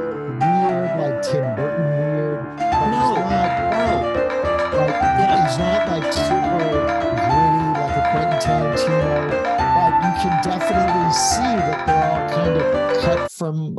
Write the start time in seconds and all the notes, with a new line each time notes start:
Already playing: D2 B4
0.00 A2
0.12 D3 A4
0.29 A2
0.41 C2 G5
0.58 G2
0.69 C3 E5
0.86 G3
0.98 E3 D5
1.15 G2
1.27 C3 C5
1.43 G2 E5
1.57 D2 D5
1.72 A2
1.85 D3
2.01 A3
2.14 F3
2.30 A2
2.44 D3
2.57 A2 F5
2.72 F1 F2 A5, bodhran
3.00 F3 A3 C4, bodhran
3.08 bodhran
3.16 F5, bodhran
3.28 C2 F5, bodhran
3.44 bodhran
3.50 bodhran
3.57 F3 A3 C4, bodhran
3.65 bodhran
3.72 E5, bodhran
3.80 bodhran
3.85 A#1 A#2 F5, bodhran
4.02 D5
4.14 A#3 C4 D4 C5, bodhran
4.22 bodhran
4.30 C5, bodhran
4.42 F2 D5, bodhran
4.59 D5, bodhran
4.65 bodhran
4.72 A#3 C4 D4 C5, bodhran
4.80 bodhran
4.88 F5, bodhran
4.95 bodhran
5.00 C2 C3 G5, bodhran
5.30 C4 D4 E4 F5, bodhran
5.38 bodhran
5.44 E5, bodhran
5.58 G2 E5, bodhran
5.75 bodhran
5.81 bodhran
5.86 C4 D4 E4 E5, bodhran
5.95 bodhran
6.02 D5, bodhran
6.09 bodhran
6.15 D2 D3 E5, bodhran
6.30 G5, bodhran
6.43 D4 E4 F4 F5, bodhran
6.52 bodhran
6.59 E5, bodhran
6.72 A2 D5, bodhran
6.87 F5, bodhran
6.96 bodhran
7.00 D4 E4 F4 E5, bodhran
7.10 bodhran
7.16 F5, bodhran
7.24 bodhran
7.29 F1 F2 A5, bodhran
7.60 A3 C4 F4, bodhran
7.68 bodhran
7.75 F5, bodhran
7.87 C2 F5, bodhran
8.05 bodhran
8.10 bodhran
8.16 A3 C4 F4, bodhran
8.24 bodhran
8.31 E5, bodhran
8.38 bodhran
8.44 A#1 A#2 F5, bodhran
8.58 D5 E5
8.72 A#3 C4 D4 C5, bodhran
8.80 bodhran
8.87 C5, bodhran
8.99 F2 D5 E5, bodhran
9.16 bodhran
9.23 bodhran
9.29 A#3 C4 D4 C5, bodhran
9.37 bodhran
9.45 F5, bodhran
9.51 bodhran
9.58 C2 C3 A5, bodhran
9.87 C4 D4 E4, bodhran
9.94 bodhran
10.03 G5, bodhran
10.15 G2 G5, bodhran
10.32 bodhran
10.39 bodhran
10.45 C4 D4 E4, bodhran
10.53 bodhran
10.60 E5, bodhran
10.67 F5, bodhran
10.73 F1 F2 F5, bodhran
10.88 A5, bodhran
11.01 C4 F4 G4, bodhran
11.10 bodhran
11.16 G5, bodhran
11.30 C2 F5, bodhran
11.41 G5, bodhran
11.45 F5
11.56 E5 F5, bodhran
11.60 C4 F4 G4
11.66 bodhran
11.73 bodhran
11.79 bodhran
11.86 D1 D2 G5, bodhran
12.02 F5, bodhran
12.15 D4 F4 A4, bodhran
12.32 D5, bodhran
12.44 G1 G2 B4, bodhran
12.60 C5, bodhran
12.73 B3 D4 G4 D5, bodhran
12.89 B4, bodhran
13.02 F1 F2 C5, bodhran
13.17 D5, bodhran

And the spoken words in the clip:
weird like Tim Burton weird, but no, he's not no like yeah. he's not like super gritty like a Quentin Tarantino, but you can definitely see that they're all kind of cut from